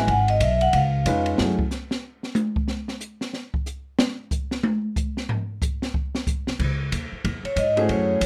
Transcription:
0.07 G#1 F#5, kick, ride
0.28 D#5, ride
0.40 B1 E5, kick, hi-hat pedal, ride
0.61 F#5, ride
0.73 C#2 F5, kick, ride
1.06 F2 G#3 C#4 D#4 F4 B4, kick, hi-hat pedal, ride
1.26 ride
1.38 F#2 A3 C#4 E4 F#4 G#4, snare
1.59 kick
1.71 snare, hi-hat pedal
1.91 snare
2.23 snare
2.35 hi-hat pedal, high tom
2.56 kick
2.68 snare
2.88 snare
3.01 hi-hat pedal
3.21 snare
3.33 snare
3.54 kick
3.66 hi-hat pedal
3.99 snare
4.31 kick, hi-hat pedal
4.51 snare
4.63 high tom
4.96 kick, hi-hat pedal
5.17 snare
5.29 floor tom
5.62 kick, hi-hat pedal
5.82 snare
5.94 kick
6.15 snare
6.27 kick, hi-hat pedal
6.47 muted upright bass stroke, snare
6.59 C#2, kick, crash
6.92 D#2, kick, hi-hat pedal, ride
7.12 muted upright bass stroke
7.24 E2, kick, ride
7.43 C#5, muted upright bass stroke, ride
7.56 G#2 D#5, kick, hi-hat pedal, ride
7.76 A3 C#4 E4 F#4 G#4 C5, ride
7.89 F#2 C#5, kick, ride
8.21 E2, kick, hi-hat pedal, ride

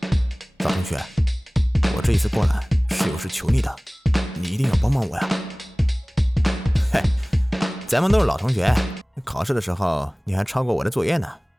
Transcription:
0.03 snare, closed hi-hat
0.12 kick, closed hi-hat, tambourine
0.31 closed hi-hat
0.41 closed hi-hat
0.60 snare, closed hi-hat
0.69 snare, clap, closed hi-hat, tambourine
0.89 closed hi-hat
0.98 open hi-hat, tambourine
1.17 kick, closed hi-hat
1.27 closed hi-hat, tambourine
1.46 closed hi-hat
1.56 kick, closed hi-hat, tambourine
1.75 kick, closed hi-hat
1.84 snare, clap, closed hi-hat, tambourine
2.04 kick, closed hi-hat
2.14 kick, open hi-hat, tambourine
2.33 snare, closed hi-hat
2.42 kick, closed hi-hat, tambourine
2.62 closed hi-hat
2.71 kick, closed hi-hat
2.91 snare, closed hi-hat
3.00 snare, clap, closed hi-hat, tambourine
3.20 closed hi-hat
3.29 closed hi-hat, tambourine
3.48 kick, closed hi-hat
3.58 closed hi-hat, tambourine
3.77 closed hi-hat
3.87 closed hi-hat, tambourine
4.06 kick, closed hi-hat
4.15 snare, clap, closed hi-hat, tambourine
4.35 closed hi-hat
4.45 closed hi-hat, tambourine
4.64 snare, closed hi-hat
4.73 kick, closed hi-hat, tambourine
4.92 closed hi-hat
5.02 closed hi-hat
5.21 snare, closed hi-hat
5.31 snare, clap, closed hi-hat, tambourine
5.50 closed hi-hat
5.60 closed hi-hat, tambourine
5.79 kick, closed hi-hat
5.89 closed hi-hat, tambourine
6.08 closed hi-hat
6.17 kick, closed hi-hat, tambourine
6.37 kick, closed hi-hat
6.46 snare, clap, closed hi-hat, tambourine
6.66 kick, closed hi-hat
6.75 kick, closed hi-hat, tambourine
6.95 snare, closed hi-hat
7.04 kick, closed hi-hat, tambourine
7.23 closed hi-hat
7.33 kick, closed hi-hat
7.52 snare, closed hi-hat
7.62 snare, clap, closed hi-hat, tambourine
7.81 closed hi-hat
7.91 closed hi-hat, tambourine
8.10 kick, closed hi-hat
8.19 closed hi-hat, tambourine
8.39 closed hi-hat
8.48 closed hi-hat, tambourine
8.68 kick, closed hi-hat
8.77 snare, clap, closed hi-hat, tambourine
8.97 closed hi-hat

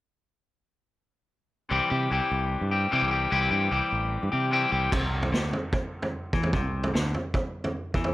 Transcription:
1.69 C2 C3 E3 G3 C4 G4
1.90 C3 G3 C4 G4
2.11 C2 E3 G3 C4 G4
2.31 C2
2.61 G2
2.71 G3 C4 G4
2.91 C3 E3 G3 C4 G4
3.02 C2
3.11 G3 C4 G4
3.30 C2 C3 E3 G3 C4 G4
3.51 G2 G3 C4 G4
3.71 C2 E3 G3 C4 G4
3.92 A1
4.23 G2
4.32 C3 G3 C4 G4
4.51 C3 E3 G3 C4 G4
4.72 C2 G3 C4 G4
4.92 C2 C3, kick, floor tom, crash
5.23 floor tom
5.32 D2 D3, snare
5.53 floor tom
5.73 kick, floor tom
6.02 floor tom
6.33 E2 E3, kick
6.43 floor tom
6.53 C2 C3, kick, floor tom
6.84 floor tom
6.94 D2 D3, snare
7.14 floor tom
7.34 kick, floor tom
7.64 floor tom
7.94 E2 E3, kick
8.04 floor tom

